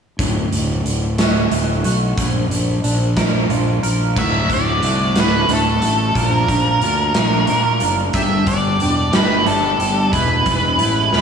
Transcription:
0.19 0.51 D1 medium
0.19 1.85 D2 medium
0.19 kick medium
0.19 closed hi-hat medium
0.51 0.83 D1 medium
0.51 closed hi-hat medium
0.84 1.48 D1 medium
0.84 2.17 D3 medium
0.84 closed hi-hat medium
1.18 1.84 F#4 medium
1.18 snare medium
1.18 closed hi-hat medium
1.51 1.83 D1 medium
1.51 2.18 A3 medium
1.51 closed hi-hat medium
1.84 2.16 B1 medium
1.84 2.18 F#4 medium
1.84 closed hi-hat medium
2.17 2.49 A#1 medium
2.17 3.83 A#2 medium
2.17 kick medium
2.17 closed hi-hat medium
2.50 2.82 A#1 medium
2.50 closed hi-hat medium
2.83 3.47 A#1 medium
2.83 4.16 D4 medium
2.83 closed hi-hat medium
3.17 3.82 A#4 medium
3.17 kick medium
3.17 snare medium
3.17 closed hi-hat medium
3.50 3.82 A#1 medium
3.50 4.16 F4 medium
3.50 closed hi-hat medium
3.83 4.15 A#1 medium
3.83 4.16 A#4 medium
3.83 closed hi-hat medium
4.16 4.46 D1 medium
4.16 4.82 D2 medium
4.16 4.81 A2 medium
4.16 4.50 D3 medium
4.16 4.50 A3 medium
4.16 4.48 F#4 medium
4.16 4.52 E5 medium
4.16 kick medium
4.16 crash medium
4.49 4.79 D1 medium
4.49 4.82 D3 medium
4.49 4.83 A3 medium
4.49 4.83 F#4 medium
4.49 5.20 D5 medium
4.49 kick medium
4.49 closed hi-hat medium
4.82 5.12 C2 medium
4.82 5.47 A2 medium
4.82 5.17 D3 medium
4.82 5.16 A3 medium
4.82 5.14 F#4 medium
4.82 closed hi-hat medium
5.15 5.45 D1 medium
5.15 5.48 D3 soft
5.15 5.49 A3 medium
5.15 5.49 F#4 medium
5.15 snare medium
5.15 closed hi-hat medium
5.20 5.52 B4 medium
5.48 5.78 D1 medium
5.48 6.13 A2 medium
5.48 5.83 D3 medium
5.48 5.82 A3 medium
5.48 5.81 F#4 medium
5.48 closed hi-hat medium
5.53 6.13 A4 medium
5.82 6.12 A1 medium
5.82 6.14 D3 soft
5.82 6.14 A3 medium
5.82 6.13 F#4 medium
5.82 closed hi-hat medium
6.15 6.45 A#1 medium
6.15 6.81 A#2 medium
6.15 6.82 F3 medium
6.15 6.50 A#3 medium
6.15 6.50 D4 medium
6.15 6.49 F4 medium
6.15 6.48 A#4 medium
6.15 kick medium
6.15 closed hi-hat medium
6.19 7.79 A#4 medium
6.49 6.78 A#1 medium
6.49 6.81 A#3 soft
6.49 6.82 D4 medium
6.49 6.82 F4 medium
6.49 6.83 A#4 medium
6.49 kick medium
6.49 closed hi-hat medium
6.81 7.11 D2 medium
6.81 7.15 A#3 medium
6.81 7.15 D4 medium
6.81 7.14 F4 medium
6.81 7.13 A#4 medium
6.81 closed hi-hat medium
7.14 7.45 A#1 medium
7.14 7.46 A#3 soft
7.14 7.47 D4 medium
7.14 7.48 F4 medium
7.14 7.48 A#4 medium
7.14 snare loud
7.14 closed hi-hat medium
7.47 7.78 A#2 medium
7.47 7.82 A#3 medium
7.47 7.81 D4 medium
7.47 7.80 F4 medium
7.47 7.80 A#4 medium
7.47 closed hi-hat medium
7.80 8.11 F#1 medium
7.80 8.13 A#3 soft
7.80 8.13 D4 medium
7.80 8.12 F4 medium
7.80 8.12 A#4 medium
7.80 closed hi-hat medium
8.13 8.44 G1 medium
8.13 8.80 G2 medium
8.13 8.81 D3 medium
8.13 8.47 G3 medium
8.13 8.48 B3 medium
8.13 8.46 D4 medium
8.13 8.45 G4 medium
8.13 8.47 E5 medium
8.13 kick medium
8.13 closed hi-hat medium
8.46 8.77 G1 medium
8.46 8.79 G3 soft
8.46 8.80 B3 medium
8.46 8.80 D4 medium
8.46 8.81 G4 medium
8.46 9.16 D5 medium
8.46 kick medium
8.46 closed hi-hat medium
8.80 9.11 E1 medium
8.80 9.15 G3 medium
8.80 9.14 B3 medium
8.80 9.13 D4 medium
8.80 9.12 G4 medium
8.80 closed hi-hat medium
9.13 9.44 G1 medium
9.13 9.45 G3 medium
9.13 9.46 B3 medium
9.13 9.47 D4 medium
9.13 9.47 G4 medium
9.13 9.47 B4 medium
9.13 snare medium
9.13 closed hi-hat medium
9.46 9.77 G1 medium
9.46 9.81 G3 medium
9.46 9.80 B3 medium
9.46 9.80 D4 medium
9.46 9.79 G4 medium
9.46 10.13 A4 medium
9.46 closed hi-hat medium
9.80 10.10 G1 medium
9.80 10.12 G3 medium
9.80 10.12 B3 medium
9.80 10.12 D4 medium
9.80 10.11 G4 medium
9.80 closed hi-hat soft
10.12 10.43 E1 medium
10.12 10.79 E2 medium
10.12 10.79 B2 medium
10.12 10.46 E3 medium
10.12 10.46 G#3 medium
10.12 10.45 B3 medium
10.12 10.45 E4 medium
10.12 11.21 B4 medium
10.12 kick medium
10.12 closed hi-hat medium
10.46 10.76 E1 medium
10.46 10.77 E3 medium
10.46 10.78 G#3 medium
10.46 10.78 B3 medium
10.46 10.79 E4 medium
10.46 kick medium
10.46 closed hi-hat medium
10.78 11.10 A1 medium
10.78 11.13 E3 medium
10.78 11.13 G#3 medium
10.78 11.12 B3 medium
10.78 11.11 E4 medium
10.78 closed hi-hat medium
11.12 11.21 E1 medium
11.12 11.21 E3 medium
11.12 11.21 G#3 medium
11.12 11.21 B3 medium
11.12 11.21 E4 medium
11.12 snare medium

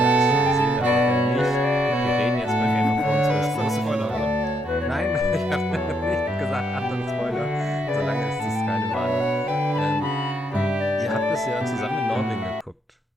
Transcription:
0.00 0.26 B2 medium
0.00 0.32 B2 medium
0.00 0.77 C#4 medium
0.00 0.78 G4 medium
0.00 0.79 A4 medium
0.00 0.81 A4 loud
0.00 0.43 F#5 loud
0.29 0.79 C#3 medium
0.29 0.83 C#3 medium
0.45 0.51 G5 medium
0.57 0.63 A5 loud
0.79 2.40 D4 medium
0.79 2.41 F#4 medium
0.83 1.39 B2 medium
0.83 1.33 B2 medium
0.83 1.36 F#4 medium
0.83 1.12 D5 loud
1.10 1.39 C#5 loud
1.37 1.91 C#3 medium
1.37 1.88 C#3 medium
1.37 2.45 F#4 medium
1.37 1.51 B4 medium
1.52 1.65 C#5 medium
1.63 1.94 D5 medium
1.91 2.42 B2 medium
1.91 2.46 B2 medium
1.91 2.05 C#5 loud
2.06 2.36 D5 medium
2.34 2.46 E5 medium
2.42 3.51 D4 soft
2.42 3.52 F#4 soft
2.42 3.53 A4 soft
2.46 2.98 A2 medium
2.46 3.01 A2 medium
2.46 2.95 A4 medium
2.46 3.82 F#5 medium
3.02 3.56 D3 medium
3.02 3.54 D3 medium
3.02 3.31 C#5 medium
3.30 3.57 B4 medium
3.52 4.08 C#4 medium
3.52 4.09 E4 soft
3.52 4.10 A4 soft
3.57 4.11 A2 medium
3.57 4.08 A2 medium
3.57 3.71 A4 medium
3.72 3.85 B4 medium
3.86 4.12 C#5 medium
4.08 4.62 D2 medium
4.08 4.63 A3 soft
4.08 5.68 F#4 soft
4.08 5.69 A4 soft
4.12 4.62 D2 soft
4.12 4.63 A4 medium
4.12 4.18 E5 medium
4.17 4.39 D5 medium
4.39 4.66 C#5 medium
4.39 4.44 D5 medium
4.66 5.19 E2 soft
4.66 5.16 E2 soft
4.66 5.22 F#4 soft
4.66 4.80 B4 medium
4.81 4.86 C#5 medium
4.94 5.00 E5 medium
4.99 5.36 D5 medium
5.20 5.75 F#2 medium
5.20 5.70 F#2 soft
5.20 5.75 B4 medium
5.34 5.47 E5 medium
5.48 5.73 F#5 medium
5.69 6.75 A3 soft
5.69 7.28 G4 soft
5.69 7.29 A4 soft
5.73 6.23 E2 soft
5.73 6.27 E2 medium
5.73 6.29 A4 soft
5.73 6.00 C#5 medium
6.00 6.28 D5 medium
6.27 6.76 G2 soft
6.27 6.83 G2 soft
6.27 7.33 G4 medium
6.27 6.55 E5 medium
6.54 6.80 F#5 medium
6.80 7.33 B2 soft
6.80 7.30 B2 soft
6.80 6.86 G5 medium
7.07 7.33 E5 medium
7.29 7.83 A3 soft
7.29 8.88 F#4 soft
7.29 8.89 A4 soft
7.29 7.62 F#5 medium
7.34 7.83 D3 soft
7.34 7.86 D3 medium
7.34 7.90 F#4 medium
7.60 7.89 E5 medium
7.87 8.37 C#3 soft
7.87 8.40 C#3 medium
7.87 8.41 B4 medium
7.87 8.03 D5 medium
8.01 8.15 E5 medium
8.14 8.56 F#5 medium
8.40 8.90 A2 medium
8.40 8.93 A2 medium
8.40 8.94 A4 medium
8.55 8.68 G5 medium
8.66 8.95 A5 medium
8.89 10.48 D4 soft
8.89 10.48 F#4 soft
8.89 10.49 B4 soft
8.93 9.43 B2 soft
8.93 9.46 B2 medium
8.93 9.49 C#5 medium
8.93 9.21 E5 medium
9.20 9.49 F#5 medium
9.47 10.00 D3 medium
9.47 9.97 D3 soft
9.47 10.01 B4 medium
9.47 9.73 G5 medium
9.74 9.79 B5 medium
9.78 10.00 A5 medium
10.01 10.53 C#3 medium
10.01 10.50 C#3 medium
10.01 10.54 F#4 medium
10.01 10.30 B5 medium
10.50 11.04 G2 medium
10.50 12.09 D4 soft
10.50 12.09 G4 soft
10.50 12.10 B4 soft
10.50 10.82 E5 medium
10.54 11.04 G2 soft
10.54 11.07 G4 medium
10.80 11.08 D5 medium
11.07 11.57 A2 medium
11.07 11.57 A2 soft
11.07 11.62 A4 medium
11.07 11.24 C#5 medium
11.22 11.36 D5 medium
11.34 11.75 E5 medium
11.61 12.11 B2 medium
11.61 12.16 G4 medium
11.76 11.88 F#5 medium
11.88 12.16 G5 medium
12.10 12.61 C#4 soft
12.10 12.61 G4 soft
12.10 12.61 A4 soft
12.15 12.61 A2 medium
12.15 12.61 F#4 medium
12.15 12.43 F#5 medium
12.42 12.61 E5 medium

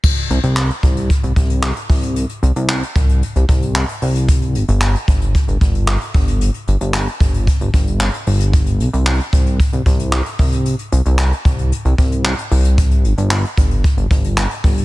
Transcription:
0.04 kick loud
0.04 crash medium
0.17 closed hi-hat medium
0.30 0.39 C2 medium
0.30 closed hi-hat medium
0.43 0.70 C2 loud
0.43 closed hi-hat medium
0.57 clap loud
0.57 closed hi-hat loud
0.70 closed hi-hat soft
0.83 1.10 C2 medium
0.83 kick loud
0.83 closed hi-hat medium
0.97 closed hi-hat medium
1.10 kick medium
1.10 closed hi-hat medium
1.23 1.32 C2 medium
1.23 closed hi-hat medium
1.36 1.72 C2 loud
1.36 kick loud
1.36 closed hi-hat medium
1.50 closed hi-hat medium
1.63 clap loud
1.63 closed hi-hat medium
1.76 closed hi-hat medium
1.89 2.25 C2 medium
1.89 kick medium
1.89 open hi-hat medium
2.03 closed hi-hat medium
2.16 closed hi-hat medium
2.29 closed hi-hat medium
2.43 2.52 C2 medium
2.43 closed hi-hat medium
2.56 2.83 C2 loud
2.56 closed hi-hat medium
2.69 clap loud
2.69 closed hi-hat loud
2.83 closed hi-hat soft
2.96 3.23 C2 medium
2.96 kick loud
2.96 closed hi-hat medium
3.09 closed hi-hat medium
3.23 closed hi-hat medium
3.36 3.45 C2 medium
3.36 closed hi-hat soft
3.49 3.85 C2 loud
3.49 kick medium
3.49 closed hi-hat medium
3.62 closed hi-hat medium
3.76 clap loud
3.76 closed hi-hat medium
3.89 closed hi-hat medium
4.02 4.57 C2 medium
4.02 open hi-hat medium
4.15 closed hi-hat medium
4.28 kick loud
4.28 closed hi-hat loud
4.42 closed hi-hat medium
4.55 4.64 G1 medium
4.55 closed hi-hat medium
4.68 4.95 G1 loud
4.68 closed hi-hat medium
4.81 clap loud
4.81 closed hi-hat loud
4.95 closed hi-hat soft
5.08 5.35 G1 medium
5.08 kick loud
5.08 closed hi-hat medium
5.21 closed hi-hat medium
5.35 kick medium
5.35 closed hi-hat medium
5.48 5.57 G1 medium
5.48 closed hi-hat medium
5.61 5.97 G1 loud
5.61 kick medium
5.61 closed hi-hat medium
5.75 closed hi-hat medium
5.88 clap loud
5.88 closed hi-hat medium
6.01 closed hi-hat medium
6.14 6.50 G1 loud
6.14 kick loud
6.14 open hi-hat medium
6.28 closed hi-hat medium
6.41 closed hi-hat medium
6.54 closed hi-hat medium
6.68 6.77 G1 loud
6.68 closed hi-hat medium
6.81 7.08 G1 loud
6.81 closed hi-hat medium
6.94 clap loud
6.94 closed hi-hat loud
7.08 closed hi-hat soft
7.20 7.47 G1 loud
7.20 kick loud
7.20 closed hi-hat medium
7.34 closed hi-hat medium
7.47 kick medium
7.47 closed hi-hat medium
7.61 7.70 G1 medium
7.61 closed hi-hat medium
7.74 8.10 G1 loud
7.74 kick medium
7.74 closed hi-hat medium
7.87 closed hi-hat medium
8.00 clap loud
8.00 closed hi-hat medium
8.14 closed hi-hat medium
8.27 8.81 G1 medium
8.27 open hi-hat medium
8.40 closed hi-hat medium
8.53 kick loud
8.53 closed hi-hat medium
8.66 closed hi-hat medium
8.80 8.89 C2 medium
8.80 closed hi-hat medium
8.93 9.20 C2 loud
8.93 closed hi-hat medium
9.06 clap loud
9.06 closed hi-hat loud
9.20 closed hi-hat soft
9.33 9.60 C2 medium
9.33 kick loud
9.33 closed hi-hat medium
9.46 closed hi-hat medium
9.60 kick medium
9.60 closed hi-hat medium
9.73 9.82 C2 medium
9.73 closed hi-hat soft
9.86 10.22 C2 loud
9.86 kick medium
9.86 closed hi-hat medium
9.99 closed hi-hat medium
10.13 clap loud
10.13 closed hi-hat medium
10.26 closed hi-hat medium
10.39 10.75 C2 loud
10.39 kick medium
10.39 open hi-hat medium
10.52 closed hi-hat medium
10.66 closed hi-hat loud
10.79 closed hi-hat medium
10.92 11.01 C2 medium
10.92 closed hi-hat medium
11.05 11.32 C2 loud
11.05 closed hi-hat medium
11.19 clap loud
11.19 closed hi-hat loud
11.33 closed hi-hat soft
11.45 11.72 C2 medium
11.45 kick loud
11.45 closed hi-hat medium
11.59 closed hi-hat medium
11.72 closed hi-hat medium
11.85 11.94 C2 medium
11.85 closed hi-hat medium
11.98 12.34 C2 loud
11.98 kick medium
11.98 closed hi-hat medium
12.12 closed hi-hat medium
12.25 clap loud
12.25 closed hi-hat medium
12.38 closed hi-hat medium
12.51 13.06 C2 loud
12.51 open hi-hat medium
12.65 closed hi-hat medium
12.78 kick loud
12.78 closed hi-hat loud
12.91 closed hi-hat medium
13.04 13.13 G1 loud
13.04 closed hi-hat medium
13.18 13.45 G1 loud
13.18 closed hi-hat medium
13.31 clap loud
13.31 closed hi-hat loud
13.45 closed hi-hat soft
13.57 13.85 G1 medium
13.57 kick loud
13.57 closed hi-hat medium
13.71 closed hi-hat medium
13.84 kick medium
13.84 closed hi-hat medium
13.97 14.06 G1 medium
13.97 closed hi-hat medium
14.11 14.47 G1 loud
14.11 kick medium
14.11 closed hi-hat medium
14.24 closed hi-hat medium
14.38 clap loud
14.38 closed hi-hat medium
14.51 closed hi-hat medium
14.64 14.85 G1 medium
14.64 kick loud
14.64 open hi-hat medium
14.78 closed hi-hat medium

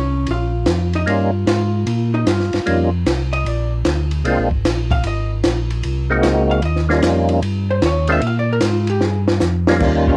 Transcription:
0.00 0.27 C2 medium
0.00 0.51 C#4 medium
0.00 0.51 C#5 medium
0.27 0.67 A#1 medium
0.27 ride medium
0.31 0.91 F4 medium
0.31 0.91 F5 medium
0.66 1.06 F2 loud
0.66 snare medium
0.66 hi-hat pedal medium
0.66 ride medium
0.93 1.08 D#4 medium
0.93 1.08 D#5 medium
0.93 ride medium
1.06 1.45 G2 medium
1.06 1.31 G3 medium
1.06 1.31 A#3 medium
1.06 1.31 C#4 medium
1.06 1.31 D#4 medium
1.06 1.31 F4 medium
1.06 1.48 F4 medium
1.06 1.48 F5 medium
1.06 ride medium
1.46 1.85 G#2 medium
1.46 2.10 F4 medium
1.46 2.10 F5 medium
1.46 snare medium
1.46 hi-hat pedal medium
1.46 ride medium
1.87 2.25 A#2 medium
1.87 ride medium
2.14 2.27 D#4 medium
2.14 2.27 D#5 medium
2.26 2.51 G2 medium
2.26 2.90 F4 medium
2.26 2.90 F5 medium
2.26 snare medium
2.26 hi-hat pedal medium
2.26 ride medium
2.40 snare soft
2.53 2.60 G2 soft
2.53 snare soft
2.53 ride medium
2.66 3.05 F2 medium
2.66 2.90 G3 medium
2.66 2.90 A#3 medium
2.66 2.90 C#4 medium
2.66 2.90 D#4 soft
2.66 2.90 F4 medium
2.66 ride medium
3.06 3.44 C2 medium
3.06 snare medium
3.06 hi-hat pedal medium
3.06 ride medium
3.33 3.47 D#5 medium
3.33 ride soft
3.45 3.84 A#1 medium
3.45 3.72 D5 medium
3.45 ride medium
3.85 4.24 D2 loud
3.85 snare medium
3.85 hi-hat pedal medium
3.85 ride medium
4.11 ride medium
4.24 4.37 C2 medium
4.24 4.49 G#3 medium
4.24 4.49 A#3 medium
4.24 4.49 C4 medium
4.24 4.49 D4 medium
4.24 4.50 F4 medium
4.24 ride medium
4.38 4.51 A#1 medium
4.51 4.64 G#1 medium
4.51 kick soft
4.64 5.03 A#1 medium
4.64 snare medium
4.64 hi-hat pedal medium
4.64 ride medium
4.91 5.04 F5 loud
4.91 kick medium
4.91 ride medium
5.03 5.43 G#1 medium
5.03 5.31 D#5 medium
5.03 ride medium
5.43 5.83 A#1 medium
5.43 snare medium
5.43 hi-hat pedal medium
5.43 ride medium
5.70 ride soft
5.83 6.23 C2 medium
5.83 ride medium
6.10 6.61 G#3 medium
6.10 6.61 A#3 medium
6.10 6.61 C4 medium
6.10 6.61 D#4 medium
6.10 6.61 F#4 medium
6.23 6.62 C#2 medium
6.23 snare medium
6.23 hi-hat pedal medium
6.23 ride medium
6.51 6.64 F5 loud
6.62 7.02 D#2 loud
6.62 6.81 D#5 medium
6.62 ride medium
6.76 snare soft
6.89 7.40 G3 medium
6.89 7.40 A#3 medium
6.89 7.40 C#4 medium
6.89 7.41 D#4 medium
6.89 7.40 F4 medium
6.89 snare soft
7.03 7.42 F2 medium
7.03 snare medium
7.03 hi-hat pedal medium
7.03 ride medium
7.29 ride soft
7.42 7.81 G2 medium
7.42 ride medium
7.70 7.83 C5 medium
7.82 8.21 D#2 medium
7.82 snare medium
7.82 hi-hat pedal medium
7.82 ride medium
7.86 8.10 C#5 medium
8.07 8.21 G#3 medium
8.07 8.21 A#3 medium
8.07 8.21 C4 medium
8.07 8.21 D4 medium
8.07 8.21 F4 medium
8.07 ride medium
8.12 8.24 E5 medium
8.21 8.61 A#2 medium
8.21 ride medium
8.27 8.38 F5 loud
8.39 8.50 D5 medium
8.53 8.64 A#4 loud
8.61 9.01 G#2 medium
8.61 snare medium
8.61 hi-hat pedal medium
8.61 ride medium
8.65 8.90 F4 medium
8.87 9.05 G4 medium
8.87 ride medium
9.01 9.40 G2 medium
9.01 snare medium
9.05 9.20 G#4 medium
9.28 snare medium
9.40 9.80 F2 loud
9.40 snare medium
9.40 hi-hat pedal medium
9.67 10.17 G3 medium
9.67 10.17 A#3 medium
9.67 10.17 C#4 medium
9.67 10.17 D#4 medium
9.67 10.17 F4 medium
9.67 snare loud
9.80 10.17 D#2 medium
9.80 kick medium
9.80 snare soft
9.80 crash medium
10.07 10.17 D#3 medium
10.07 10.17 G3 medium
10.07 10.17 C#4 medium
10.07 10.17 F4 medium
10.07 kick medium

